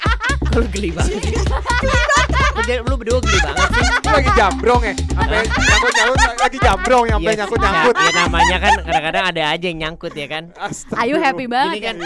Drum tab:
HH |--x---x-o-xx--x-|--x---x---xx--x-|--x---x-o-xx--x-|--x---x---xx--x-|
TB |x-x-x-x---x-x-x-|x-x-x-x-x-x-x-x-|x-x-x-x---x-x-x-|----------------|
SD |----oo-o-o-oo---|---oo-------oooo|----oo---o-oo-oo|----------------|
BD |o---o---o---o---|o---o---o---o---|o---o---o---o---|o---o---o---o---|

HH |----------------|----------------|
TB |----------------|----------------|
SD |----------------|----------------|
BD |o-----o---------|----------------|